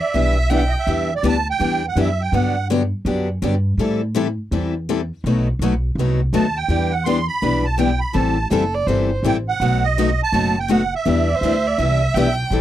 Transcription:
Already playing: accordion E5
0.01 violin D5
0.14 upright bass B1, steel-string acoustic guitar E3 G3 B3 D4 E4 G4 B4, violin E5
0.49 steel-string acoustic guitar E3 G3 B3 D4 E4 G4 B4, violin G5
0.56 accordion F#5
0.67 accordion D#5
0.78 accordion E5
0.87 upright bass E2, steel-string acoustic guitar E3 G3 B3 D4 E4 G4 B4
1.16 accordion D5
1.23 upright bass D2, steel-string acoustic guitar E3 G3 B3 D4 E4 G4 B4
1.29 accordion A5
1.50 accordion G5
1.59 upright bass E2, steel-string acoustic guitar E3 G3 B3 D4 E4 G4 B4
1.88 accordion F#5
1.96 upright bass F#2, steel-string acoustic guitar E3 G3 B3 D4 E4 G4 B4
2.01 accordion E5
2.22 accordion G5
2.32 upright bass G2, steel-string acoustic guitar D3 F#3 B3 D4 G4, accordion F#5
2.70 steel-string acoustic guitar D3 F#3 B3 D4 G4
3.05 upright bass F#2, steel-string acoustic guitar D3 F#3 B3 D4 G4
3.42 upright bass G2, steel-string acoustic guitar D3 F#3 B3 D4 G4
3.78 upright bass A2, steel-string acoustic guitar E3 G3 C4 E4
3.82 steel-string acoustic guitar A4
4.16 steel-string acoustic guitar E3 G3 C4 E4 A4
4.51 upright bass E2, steel-string acoustic guitar E3 G3 C4 E4 A4
4.90 steel-string acoustic guitar E3 G3 C4 E4 A4
5.24 upright bass B1, steel-string acoustic guitar B2 F#3 A3 D#4 F#4
5.28 steel-string acoustic guitar B4
5.59 upright bass B1, steel-string acoustic guitar B2 F#3 A3 D#4
5.64 steel-string acoustic guitar F#4 B4
5.95 upright bass C2, steel-string acoustic guitar B2 F#3 A3 D#4 F#4 B4
6.33 upright bass D#2, steel-string acoustic guitar B2 F#3 A3 D#4 F#4 B4, accordion A5
6.57 accordion G5
6.68 upright bass E2, steel-string acoustic guitar E3 G3 B3 D4 E4 G4 B4
6.91 accordion F#5
7.05 steel-string acoustic guitar E3 G3 B3 D4 E4 G4 B4, accordion C6
7.28 accordion B5
7.42 upright bass B1, steel-string acoustic guitar E3 G3 B3 D4 E4 G4 B4
7.65 accordion A5
7.78 steel-string acoustic guitar E3 G3 B3 D4 E4 G4 B4, accordion G5
8.00 accordion B5
8.14 upright bass A1, steel-string acoustic guitar E3 G3 C4 E4 A4, accordion A5
8.50 upright bass F#1, steel-string acoustic guitar E3 G3 C4 E4 A4, violin A4
8.74 violin D5
8.87 upright bass G1, steel-string acoustic guitar E3 G3 C4 E4 A4, violin C5
9.23 upright bass A1, steel-string acoustic guitar E3 G3 C4 E4 A4
9.27 accordion G5
9.49 accordion F#5
9.60 upright bass B1, steel-string acoustic guitar B2 F#3 A3 D#4 F#4 B4
9.84 accordion D#5
9.97 steel-string acoustic guitar B2 F#3 A3 D#4 F#4 B4
10.23 accordion A5
10.32 upright bass F#1, steel-string acoustic guitar B2 F#3 A3 D#4 F#4 B4
10.59 accordion G5
10.70 steel-string acoustic guitar B2 F#3 A3 D#4 F#4 B4, accordion F#5
10.95 accordion E5
11.06 upright bass E2, steel-string acoustic guitar E3 G3 B3 D4 E4 G4 B4
11.28 violin D5
11.35 violin C5
11.41 upright bass D2, steel-string acoustic guitar E3 G3 B3 D4 E4 G4 B4
11.67 violin D5
11.78 upright bass C2, steel-string acoustic guitar E3 G3 B3 D4 G4, violin E5
11.82 steel-string acoustic guitar E4 B4
12.14 upright bass B1, steel-string acoustic guitar E3 G3 B3 D4 E4 G4 B4, violin G5
12.50 upright bass A1, steel-string acoustic guitar E3 G3 C4 E4
12.54 steel-string acoustic guitar A4

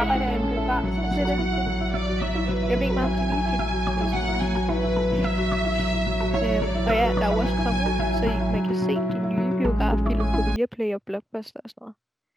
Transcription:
Already playing: sub bass A1, felt piano C#4 E4
0.00 felt piano G#3, synth arpeggio sound C#5, violin section F#5
0.15 felt piano C#4, synth arpeggio sound E4
0.28 violin section A4, felt piano C#5
0.43 felt piano C#4
0.56 felt piano E4
0.70 felt piano C#4, synth arpeggio sound A4
0.84 sub bass A1, felt piano F#3, violin section F#5
0.97 felt piano E4
1.11 felt piano F#3
1.25 felt piano F#4, synth arpeggio sound A4
1.39 felt piano F#3, synth arpeggio sound E4
1.53 felt piano E4
1.66 felt piano F#3, synth arpeggio sound A4
1.80 felt piano E4
1.94 felt piano F#3, violin section D5, synth arpeggio sound E5
2.08 felt piano F#4
2.22 felt piano F#3, synth arpeggio sound C#5, violin section E5
2.35 synth arpeggio sound E4, felt piano E4
2.49 felt piano F#3, violin section B4
2.62 felt piano E4
2.77 felt piano F#3
2.90 felt piano F#4, synth arpeggio sound A4
3.03 felt piano F#3, synth arpeggio sound E4, violin section G#5
3.17 felt piano E4
3.31 felt piano F#3, synth arpeggio sound A4
3.45 felt piano E4
3.59 felt piano F#3, synth arpeggio sound E5
3.73 felt piano F#4
3.87 felt piano F#3, synth arpeggio sound C#5
4.01 synth arpeggio sound E4, felt piano E4
4.14 felt piano F#3, violin section F#5
4.28 felt piano E4
4.41 felt piano F#3, violin section G#5
4.55 felt piano F#4, synth arpeggio sound A4
4.68 felt piano F#3, synth arpeggio sound E4, violin section B4
4.83 felt piano E4
4.96 felt piano F#3, synth arpeggio sound A4
5.10 felt piano E4
5.23 felt piano F#3, violin section E5, synth arpeggio sound E5
5.38 felt piano F#4
5.52 felt piano F#3, synth arpeggio sound C#5
5.65 synth arpeggio sound E4, felt piano E4
5.79 felt piano F#3
5.93 felt piano E4
6.07 felt piano F#3
6.20 felt piano F#4, synth arpeggio sound A4
6.33 felt piano F#3, synth arpeggio sound E4, violin section C#5
6.48 felt piano E4
6.62 felt piano F#3, synth arpeggio sound A4, violin section D5
6.75 felt piano E4
6.88 felt piano F#3, violin section B4, synth arpeggio sound E5
7.03 felt piano F#4
7.17 felt piano F#3, synth arpeggio sound C#5
7.30 felt piano E4, synth arpeggio sound E4
7.44 felt piano F#3, violin section G#5
7.58 felt piano E4
7.72 felt piano F#3
7.86 felt piano F#4, synth arpeggio sound A4
7.99 felt piano F#3, synth arpeggio sound E4
8.13 felt piano E4
8.27 felt piano F#3, synth arpeggio sound A4
8.41 felt piano E4
8.54 felt piano F#3
8.68 felt piano F#4
8.82 felt piano F#3
8.96 felt piano E4
9.09 felt piano F#3
9.23 felt piano E4
9.37 felt piano F#3
9.51 felt piano F#4
9.64 sub bass A1, felt piano G#3, synth arpeggio sound A4
9.78 felt piano C#4
9.92 felt piano G#3
10.05 felt piano E4, synth arpeggio sound C#5
10.19 felt piano G#3, synth arpeggio sound C#5, violin section G#5
10.33 felt piano C#4, synth arpeggio sound E4
10.47 felt piano G#3

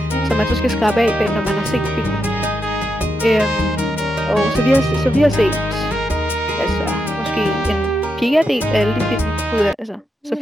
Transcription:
Already playing: upright bass D#2, cuban tres D#5
0.10 violin section D#4, trumpet A#4, muted steel-string acoustic guitar stroke, high conga, maracas
0.29 steel-string acoustic guitar G#3 D#4 G#4, violin section D#4, cuban tres G#4, trumpet C5, high conga, maracas
0.49 upright bass D#2, steel-string acoustic guitar D#3 G#3 D#4 G#4, high conga, maracas
0.68 violin section C#4, trumpet A#4, cuban tres A#4, high conga, maracas
0.87 steel-string acoustic guitar D#3 G3 C#4 G4, violin section A#3, trumpet G4, high conga, maracas
1.08 cuban tres D#4, high conga, maracas
1.26 steel-string acoustic guitar D#3 G3 C#4 G4, violin section G3, trumpet D#4, high conga, maracas
1.45 upright bass D#2, violin section G3, steel-string acoustic guitar G3 C#4 G4, trumpet D#4, cuban tres G4, high conga, maracas
1.65 muted steel-string acoustic guitar stroke, high conga, low conga, maracas
1.84 steel-string acoustic guitar G3 C#4 G4, cuban tres A#4, high conga, maracas
2.04 upright bass G#1, steel-string acoustic guitar D#3 G3 C#4 G4, high conga, maracas
2.23 violin section D#4, trumpet G#4, cuban tres G#4, high conga, maracas
2.42 steel-string acoustic guitar D#3 G#3 D#4 G#4, cuban tres D#4, high conga, maracas
2.62 violin section D#4, trumpet G#4, high conga, maracas
2.81 steel-string acoustic guitar D#3 G#3 D#4 G#4, cuban tres G#4, high conga, maracas
3.01 upright bass D#2, steel-string acoustic guitar G#3 D#4 G#4, cuban tres D#5, high conga, maracas
3.20 violin section D#4, trumpet A#4, muted steel-string acoustic guitar stroke, high conga, maracas
3.39 steel-string acoustic guitar G#3 D#4 G#4, violin section D#4, cuban tres G#4, trumpet C5, high conga, maracas
3.59 upright bass D#2, steel-string acoustic guitar D#3 G#3 D#4 G#4, high conga, maracas
3.77 violin section C#4, trumpet A#4, cuban tres A#4, high conga, maracas
3.97 steel-string acoustic guitar D#3 G3 C#4 G4, violin section C#4, trumpet A#4, high conga, maracas
4.17 cuban tres D#4, high conga, maracas
4.35 steel-string acoustic guitar D#3 G3 C#4 G4, violin section G4, trumpet C#5, high conga, maracas
4.55 upright bass D#2, steel-string acoustic guitar G3 C#4 G4, violin section G4, cuban tres G4, trumpet D#5, high conga, maracas
4.75 muted steel-string acoustic guitar stroke, high conga, low conga, maracas
4.94 steel-string acoustic guitar G3 C#4 G4, cuban tres A#4, high conga, low conga, maracas
5.13 upright bass G#1, steel-string acoustic guitar D#3 G3 C#4 G4, high conga, maracas
5.32 violin section G#3, trumpet D#4, cuban tres G#4, high conga, maracas
5.52 steel-string acoustic guitar D#3 G#3 D#4 G#4, cuban tres D#4, high conga, maracas
5.71 violin section C4, trumpet G#4, high conga, maracas
5.90 steel-string acoustic guitar D#3 G#3 D#4 G#4, violin section D#4, cuban tres G#4, trumpet A#4, high conga, maracas
6.10 upright bass D#2, steel-string acoustic guitar G#3 D#4 G#4, violin section D#4, trumpet A#4, cuban tres D#5, high conga, maracas
6.29 muted steel-string acoustic guitar stroke, high conga, maracas
6.48 steel-string acoustic guitar G#3 D#4 G#4, cuban tres G#4, high conga, maracas
6.67 upright bass D#2, steel-string acoustic guitar D#3 G#3 D#4 G#4, high conga, maracas
6.87 violin section C4, trumpet G#4, cuban tres A#4, high conga, maracas
7.06 steel-string acoustic guitar D#3 G3 C#4 G4, violin section A#3, trumpet G4, high conga, maracas
7.26 cuban tres D#4, high conga, maracas
7.45 steel-string acoustic guitar D#3 G3 C#4 G4, high conga, maracas
7.64 upright bass D#2, steel-string acoustic guitar G3 C#4 G4, cuban tres G4, high conga, maracas
7.84 muted steel-string acoustic guitar stroke
8.02 steel-string acoustic guitar G3 C#4 G4, cuban tres A#4
8.22 steel-string acoustic guitar D#3 G3 C#4 G4
8.42 cuban tres G#4
8.61 upright bass G#1, steel-string acoustic guitar D#3 G#3 D#4 G#4, violin section G#3, cuban tres D#4, trumpet D#4, high conga, maracas
8.80 violin section G#3, trumpet F4, high conga, maracas
8.99 steel-string acoustic guitar D#3 G#3 D#4 G#4, violin section G#3, trumpet F4, cuban tres G#4, high conga, maracas
9.19 upright bass D#2, violin section G#3, trumpet D#4, high conga, maracas
9.38 cuban tres D#5, muted steel-string acoustic guitar stroke, high conga, maracas
9.58 cuban tres G#4, high conga, maracas

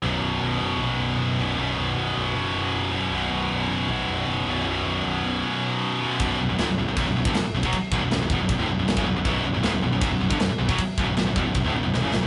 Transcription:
0.02 picked electric bass B0, distorted electric guitar B1 F#2 B2
0.21 picked electric bass B0
0.41 picked electric bass B0
0.61 picked electric bass F#1
0.78 picked electric bass A#1, distorted electric guitar B1
0.82 distorted electric guitar F#2 B2
0.98 picked electric bass B0
1.18 picked electric bass F#1
1.37 picked electric bass B0, distorted electric guitar F#2 B2
1.42 distorted electric guitar B1
1.56 picked electric bass B0, distorted electric guitar B1 F#2
1.61 distorted electric guitar B2
1.77 picked electric bass B0
1.95 picked electric bass B0
2.16 picked electric bass B0
2.34 picked electric bass F#1, distorted electric guitar B1 F#2 B2
2.55 picked electric bass F#1
2.74 picked electric bass F#1
2.92 picked electric bass F#1, distorted electric guitar B1 F#2 B2
3.11 picked electric bass B0, distorted electric guitar B1 F#2 B2
3.30 picked electric bass B0
3.50 picked electric bass B0
3.69 picked electric bass F#1
3.88 picked electric bass A#1, distorted electric guitar B1 F#2 B2
4.07 picked electric bass B0
4.27 picked electric bass F#1
4.45 picked electric bass B0, distorted electric guitar F#2 B2
4.51 distorted electric guitar B1
4.65 picked electric bass B0, distorted electric guitar B1 F#2 B2
4.84 picked electric bass B0
5.04 picked electric bass B0
5.22 picked electric bass B0
5.43 distorted electric guitar B1 F#2 B2
6.00 distorted electric guitar B1 F#2 B2
6.19 picked electric bass B0, distorted electric guitar B1 F#2 B2, kick, crash
6.38 picked electric bass B0, distorted electric guitar B1 F#2
6.47 picked electric bass B0, distorted electric guitar B1 F#2
6.57 picked electric bass C#1, distorted electric guitar C#2 G#2, snare, crash
6.67 picked electric bass B0, distorted electric guitar B1 F#2
6.78 picked electric bass B0, distorted electric guitar B1 F#2
6.86 picked electric bass B0, distorted electric guitar B1 F#2
6.97 picked electric bass B0, distorted electric guitar B1 F#2, kick, crash
7.06 picked electric bass B0, distorted electric guitar B1 F#2
7.15 picked electric bass B0, distorted electric guitar B1 F#2
7.25 picked electric bass G1, distorted electric guitar G2 D3, kick
7.33 picked electric bass B0, distorted electric guitar B1 F#2, snare, crash
7.42 muted picked electric bass stroke, muted distorted electric guitar stroke
7.51 picked electric bass B0, distorted electric guitar B1 F#2
7.63 picked electric bass B1, distorted electric guitar B2 F#3, kick
7.72 muted picked electric bass stroke, muted distorted electric guitar stroke, kick, crash
7.91 picked electric bass B0, distorted electric guitar B1 F#2, kick
8.00 picked electric bass B0, distorted electric guitar B1 F#2
8.10 picked electric bass B0, distorted electric guitar B1 F#2, snare, crash
8.19 picked electric bass B0, distorted electric guitar B1 F#2
8.30 picked electric bass E1, distorted electric guitar E2 B2, kick
8.38 picked electric bass B0, distorted electric guitar B1 F#2
8.48 picked electric bass B0, distorted electric guitar B1 F#2, kick, crash
8.58 picked electric bass D1, distorted electric guitar D2 A2
8.67 picked electric bass B0, distorted electric guitar B1 F#2
8.77 picked electric bass B0, distorted electric guitar B1 F#2
8.85 picked electric bass B0, distorted electric guitar B1 F#2, snare, crash
8.97 picked electric bass F#1, distorted electric guitar F#2 C#3, kick
9.06 picked electric bass B0, distorted electric guitar B1 F#2
9.15 picked electric bass B0, distorted electric guitar B1 F#2
9.25 picked electric bass B0, distorted electric guitar B1 F#2 B2, kick, crash
9.42 picked electric bass B0, distorted electric guitar B1 F#2
9.52 picked electric bass B0, distorted electric guitar B1 F#2
9.62 picked electric bass C#1, distorted electric guitar C#2 G#2, snare, crash
9.71 picked electric bass B0, distorted electric guitar B1 F#2
9.80 picked electric bass B0, distorted electric guitar B1 F#2
9.90 picked electric bass B0, distorted electric guitar B1 F#2
10.01 picked electric bass B0, distorted electric guitar B1 F#2, kick, crash
10.09 picked electric bass B0, distorted electric guitar B1 F#2
10.19 picked electric bass B0, distorted electric guitar B1 F#2
10.30 picked electric bass G1, distorted electric guitar G2 D3, kick
10.39 picked electric bass B0, distorted electric guitar B1 F#2, snare, crash
10.49 muted picked electric bass stroke, muted distorted electric guitar stroke
10.59 picked electric bass B0, distorted electric guitar B1 F#2
10.68 picked electric bass B1, distorted electric guitar B2 F#3, kick
10.78 muted picked electric bass stroke, muted distorted electric guitar stroke, kick, crash
10.97 picked electric bass B0, distorted electric guitar B1 F#2, kick
11.07 picked electric bass B0, distorted electric guitar B1 F#2
11.16 picked electric bass B0, distorted electric guitar B1 F#2, snare, crash
11.26 picked electric bass B0, distorted electric guitar B1 F#2
11.36 picked electric bass E1, distorted electric guitar E2 B2, kick
11.45 picked electric bass B0, distorted electric guitar B1 F#2
11.54 picked electric bass B0, distorted electric guitar B1 F#2, kick, crash
11.63 picked electric bass D1, distorted electric guitar D2 A2
11.73 picked electric bass B0, distorted electric guitar B1 F#2
11.83 picked electric bass B0, distorted electric guitar B1 F#2
11.94 picked electric bass B0, distorted electric guitar B1 F#2, snare
12.02 picked electric bass F#1, distorted electric guitar F#2 C#3
12.12 picked electric bass B0, distorted electric guitar B1 F#2, snare
12.22 picked electric bass B0, distorted electric guitar B1 F#2

